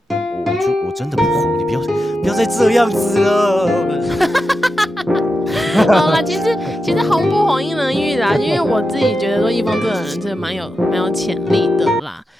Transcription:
0.10 F4
0.46 G4
1.15 D#3 A#3 C4 D4 F4 A#4
1.88 G#4
2.22 F3 G#3 C4 D#4 F#4
2.32 G5
2.59 G#4
2.92 F3 G#3 C4 D#4 G4
3.16 G4
3.65 F3 A#3 C4 D4 F4 G#4
5.07 F3 A#3 D4 D#4 G4
5.78 F3 A#3 D4 D#4 F4
6.16 F5
6.36 G5
6.87 D#3 A#3 C4 D4 F4
7.17 F#4
7.23 G4
7.92 F3 G#3 C4 D#4 G4
8.29 G#4
8.64 F3 G#3 C4 D#4 G5
9.01 C5
9.36 F3 A#3 C4 D4 G#4
9.67 D#5
9.72 D5
10.79 F3 A#3 D4 D#4 G4
11.46 F3 F#4 G4
11.51 A#3 D4 D#4 F4
11.86 A#4

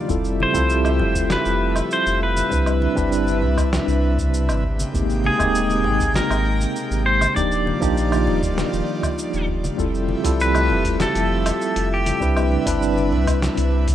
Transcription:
Already playing: F3 A#3 D4 D#4 G4
0.08 F1 F3 G3 A3 C4 E4 F4 G4 A4 E5, kick, shaker
0.24 shaker
0.40 C5, high conga
0.53 C2 G3 C4 E4 F4 A4, kick, shaker
0.70 shaker
0.85 high conga, low woodblock, shaker
0.99 F1, low conga
1.15 kick, shaker
1.30 B4, snare, high conga, shaker
1.45 F1, shaker
1.75 high conga, low woodblock, shaker
1.91 C5, shaker
2.06 F1, shaker
2.23 B4
2.37 high conga, shaker
2.50 C2 C3 G3 C4 D4 E4 B4, kick, shaker
2.66 low woodblock, shaker
2.82 high conga
2.95 G1 G3 C4 D4 E4 B4, kick, shaker
3.12 shaker
3.27 high conga, shaker
3.42 C2, low conga
3.58 kick, low woodblock, shaker
3.73 snare, high conga, shaker
3.88 C2, shaker
4.19 kick, high conga, shaker
4.34 shaker
4.49 G#1, low woodblock, shaker
4.63 G#3 A#3 G5, kick
4.79 high conga, shaker
4.93 G#1 G#3 A#3 C4 D#4 G4, kick, shaker
5.10 shaker
5.24 G#4, high conga
5.38 D#1 G#3 A#3 C4 D#4 G4, kick, low woodblock, shaker
5.55 shaker
5.70 high conga, shaker
5.84 G#1, low conga
6.00 kick, shaker
6.14 A#4, snare, high conga, shaker
6.30 G#1, low woodblock, shaker
6.60 high conga, shaker
6.76 shaker
6.91 G#1, shaker
7.06 C5
7.21 high conga, low woodblock, shaker
7.35 D#1 D#3 F3 G3 A#3 D4 D#4 F4 G4 D5, kick, shaker
7.52 shaker
7.67 high conga
7.80 A#1 F3 A#3 D4 D#4 G4, kick, shaker
7.97 shaker
8.12 high conga, low woodblock, shaker
8.27 D#1, low conga
8.43 kick, shaker
8.58 snare, high conga, shaker
8.73 D#1, shaker
9.03 kick, high conga, low woodblock, shaker
9.18 shaker
9.33 D#1, shaker
9.49 kick
9.64 high conga, shaker
9.77 F1 F3 G3 A3 C4 E4 F4 G4 A4 E5, kick, shaker
9.95 shaker
10.09 high conga
10.23 C2 G3 C4 E4 F4 A4, kick, closed hi-hat, shaker
10.40 B4, shaker
10.54 high conga, low woodblock, shaker
10.70 F1, low conga
10.85 kick, closed hi-hat, shaker
11.00 A4, snare, high conga, shaker
11.15 F1, closed hi-hat, shaker
11.46 closed hi-hat, high conga, low woodblock, shaker
11.61 shaker
11.76 F1, closed hi-hat, shaker
11.94 G4
12.06 closed hi-hat, high conga, shaker
12.20 C2 C3 G3 C4 D4 E4 B4, kick, shaker
12.37 low woodblock, shaker
12.52 high conga
12.65 G1 G3 C4 D4 E4 B4, kick, closed hi-hat, shaker
12.82 shaker
12.97 high conga, shaker
13.12 C2, low conga
13.27 kick, closed hi-hat, low woodblock, shaker
13.42 snare, high conga, shaker
13.57 C2, closed hi-hat, shaker
13.88 kick, closed hi-hat, high conga, shaker

